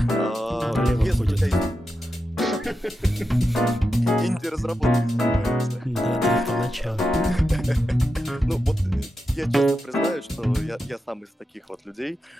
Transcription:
0.08 G3 A3 B3 D4 E4, closed hi-hat
0.35 closed hi-hat
0.50 E3
0.60 D3, closed hi-hat
0.75 C3 G3 A3 B3 D4 G4
0.85 B2, closed hi-hat
1.01 A2
1.11 A#2, closed hi-hat
1.26 G2
1.37 F#2, closed hi-hat
1.51 F2 F#3 A#3 C#4 D4 E4, closed hi-hat
1.61 E2, closed hi-hat
1.87 closed hi-hat
2.02 closed hi-hat
2.13 closed hi-hat
2.37 A3 B3 C#4 D4 F#4, closed hi-hat
2.53 closed hi-hat
2.64 closed hi-hat
2.90 closed hi-hat
3.04 G#2, closed hi-hat
3.16 closed hi-hat
3.30 B2
3.41 A#2, closed hi-hat
3.55 G#3 A#3 B3 D4 F4, closed hi-hat
3.67 closed hi-hat
3.81 G#2
3.93 A#2, closed hi-hat
4.06 F#3 A#3 C#4 D#4 G#4, closed hi-hat
4.18 closed hi-hat
4.44 closed hi-hat
4.58 A2
4.69 closed hi-hat
4.83 B2 F#3 A#3 C#4 D#4 F4
4.94 A#2, closed hi-hat
5.09 closed hi-hat
5.19 G#3 B3 C#4 D#4 E4, closed hi-hat
5.34 G#2
5.44 B2 G#3 B3 C#4 D#4 F#4, closed hi-hat
5.60 closed hi-hat
5.70 closed hi-hat
5.95 G#3 A#3 C#4 D#4 E4, closed hi-hat
6.21 F#3 A#3 C#4 D#4 F4, closed hi-hat
6.47 F#3 A#3 C#4 D#4 F4, closed hi-hat
6.63 closed hi-hat
6.73 closed hi-hat
6.99 F#3 A#3 C#4 D#4 F4, closed hi-hat
7.13 E3, closed hi-hat
7.24 F3, closed hi-hat
7.39 D#3
7.49 D3, closed hi-hat
7.63 B2, closed hi-hat
7.75 A#2, closed hi-hat
7.90 B2
8.00 D3, closed hi-hat
8.15 D#3, closed hi-hat
8.25 C#3, closed hi-hat
8.41 B2
8.51 A#2, closed hi-hat
8.66 G#2, closed hi-hat
8.77 F#2, closed hi-hat
8.92 C#2
9.02 closed hi-hat
9.17 closed hi-hat
9.28 C3, closed hi-hat
9.43 A#2
9.54 C#3, closed hi-hat
9.68 closed hi-hat
9.79 closed hi-hat
9.94 G3 A3 C#4 D#4 E4
10.04 closed hi-hat
10.30 C#3, closed hi-hat
10.43 B2
10.55 D#3, closed hi-hat
10.80 C#3, closed hi-hat

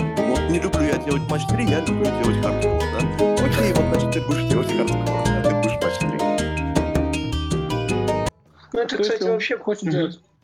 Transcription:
Already playing: E2 E3 A3 A4
0.00 A3 C#4 E4
0.16 A3 C#4 D#4 E4 G4, high conga, maracas
0.35 D#2 D#3 A#3 D#4 G4, high conga, maracas
0.54 high conga, claves, maracas
0.72 D#2 D#3 A#3 D#4 G4, high conga, maracas
0.91 D#2 A#3 D#4 G4, high conga, maracas
1.11 A#4, muted steel-string acoustic guitar stroke, high conga, claves, maracas
1.19 A#1
1.29 G4, high conga, maracas
1.48 A#1 D#3 A#3 D#4 G4, low conga, maracas
1.67 A#3 D#4 G4 B4, low conga, maracas
1.86 G#1 D#3 G#3 B3 D#4 G#4, high conga, claves, maracas
2.00 G#4
2.05 D#4 F#4, high conga, maracas
2.23 G#1 D#3 G#3 B3 D#4 G#4, high conga, maracas
2.42 G#1 B3 D#4 G#4, high conga, maracas
2.61 G#4, muted steel-string acoustic guitar stroke, high conga, claves, maracas
2.71 D#2
2.80 B3 A#4, high conga, maracas
2.99 F#1 G#3 B3 D#4 G#4, high conga, claves, maracas
3.18 G#3 B3 D#4 G#4, high conga, maracas
3.37 E1 B2 G#3 B3 E4 B4, high conga, maracas
3.56 C#5, high conga, claves, maracas
3.74 E1 B2 D#3 G#3 B3 D#4 E4, high conga, maracas
3.93 E1 G#3 B3 E4 B4, high conga, maracas
4.12 B4, muted steel-string acoustic guitar stroke, high conga, claves, maracas
4.22 B1
4.31 E4, high conga, maracas
4.49 G#1 D#3 G#3 B3 E4 F#4, high conga, maracas
4.69 D#3 G#3 B3 E4 F4 A#4, maracas
4.87 A#1 F3 G#3 D4 F4, high conga, claves, maracas
5.07 D4, high conga, maracas
5.13 A#4
5.25 A#1 F3 G#3 A#3 D4 F4, high conga, maracas
5.44 A#1 G#3 D4 F4 D5, high conga, maracas
5.62 muted steel-string acoustic guitar stroke, high conga, claves, maracas
5.72 F2
5.81 A#3 C5, high conga, maracas
6.00 D2 F3 G#3 D4 F4, high conga, claves, maracas
6.19 G#3 D4 D#4 F4 A#4, high conga, maracas
6.38 D#2 D#3 A#3 D#4 G4, high conga, maracas
6.57 C#4, high conga, claves, maracas
6.75 D#2 D#3 A#3 D#4 G4, high conga, maracas
6.94 D#2 A#3 C#4 D#4 G4, high conga, maracas
7.13 D#4 A#4, muted steel-string acoustic guitar stroke, high conga, claves, maracas
7.23 A#1
7.32 D#2 G4, high conga, maracas
7.50 C#2 D#3 A#3 D#4 G4, high conga, maracas
7.69 A#1 A#3 D#4 G4 B4, maracas
7.88 G#1 D#3 F#3 B3 D#4 F#4 G#4, high conga, claves, maracas
8.08 D#4 A#4, high conga, maracas
8.25 G#1 D#3

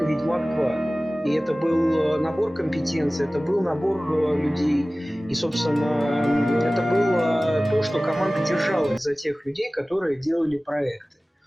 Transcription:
Already playing: D#2 D#3 G3 D4 D#4 A#4 D5
0.30 D#5
0.75 G3 A#3 D#4 F4
1.23 D#2 C5
1.70 F1 F2 F3 C4 D#4 A#4
2.19 F2
2.67 F3 C4 D#4 C5
3.14 F3 C4 D#4 A#4
3.61 F1 F2 F3 C4 D#4 A4
4.58 F3 C4 D#4 A4
5.05 A2
5.52 A#1 A#2 F3 A#3 D4 A#4 D5 F5 D6
5.56 A#4
5.76 A#3
6.01 D4
6.05 F5
6.24 F4
6.48 F3 A#3 D4 G4
6.72 F4
6.95 D4
7.19 A#3
7.41 G#2 C3 D#3 G#3 C4 D#4 G#4 C5 C6
7.46 D#5
7.65 G#3
7.89 D#3 C4 D5
8.13 G#4
8.36 G#3 C4 D#4 C5
8.61 G#4
8.84 A2 C4 C5

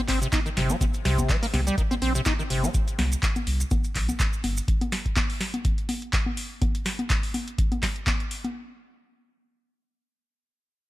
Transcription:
0.08 G1 C4, kick, clap, open hi-hat
0.22 C3, closed hi-hat, maracas
0.32 D#4, kick, clap, closed hi-hat, high conga, maracas
0.46 D#3, closed hi-hat, maracas
0.57 G1 C3, snare, open hi-hat
0.69 G3, high conga, maracas
0.81 C3, kick, closed hi-hat, high conga, maracas
0.94 closed hi-hat, maracas
1.05 C2 C3, snare, open hi-hat
1.18 kick, closed hi-hat, high conga, maracas
1.29 F3, kick, clap, closed hi-hat, maracas
1.43 A#3, open hi-hat, maracas
1.53 C2 C3, snare, open hi-hat, high conga
1.67 G3, closed hi-hat, maracas
1.78 D#3, kick, closed hi-hat, maracas
1.91 C4, closed hi-hat, high conga, maracas
2.02 A#1 C4, open hi-hat
2.15 C3, closed hi-hat, maracas
2.25 D#4, kick, clap, closed hi-hat, high conga, maracas
2.39 D#3, maracas
2.50 G1 C3, open hi-hat
2.63 G3, high conga, maracas
2.74 kick, closed hi-hat, maracas
2.88 closed hi-hat, maracas
2.99 C2, snare, open hi-hat, high conga
3.12 closed hi-hat, maracas
3.23 kick, clap, closed hi-hat, maracas
3.36 closed hi-hat, high conga, maracas
3.47 C2, open hi-hat
3.60 closed hi-hat, maracas
3.71 kick, closed hi-hat, high conga, maracas
3.84 closed hi-hat, maracas
3.95 A#1, kick, clap, open hi-hat
4.09 closed hi-hat, high conga, maracas
4.20 kick, clap, closed hi-hat, maracas
4.33 maracas
4.44 G1, open hi-hat, high conga
4.57 maracas
4.68 kick, closed hi-hat
4.81 closed hi-hat, high conga
4.92 snare, open hi-hat
5.06 kick, closed hi-hat
5.16 kick, clap, closed hi-hat, high conga
5.30 open hi-hat
5.41 snare, open hi-hat
5.54 closed hi-hat, high conga
5.65 kick, closed hi-hat
5.78 closed hi-hat
5.89 open hi-hat, high conga
6.02 closed hi-hat
6.13 kick, clap, closed hi-hat
6.26 high conga
6.37 open hi-hat
6.62 kick, closed hi-hat, high conga
6.75 closed hi-hat
6.86 snare, open hi-hat
6.99 closed hi-hat, high conga
7.10 kick, clap, closed hi-hat
7.23 open hi-hat
7.34 open hi-hat, high conga
7.48 closed hi-hat
7.58 kick, closed hi-hat
7.72 closed hi-hat, high conga
7.83 kick, snare, clap, open hi-hat
7.96 closed hi-hat
8.07 kick, clap, closed hi-hat, high conga
8.20 closed hi-hat
8.31 open hi-hat
8.44 closed hi-hat, high conga

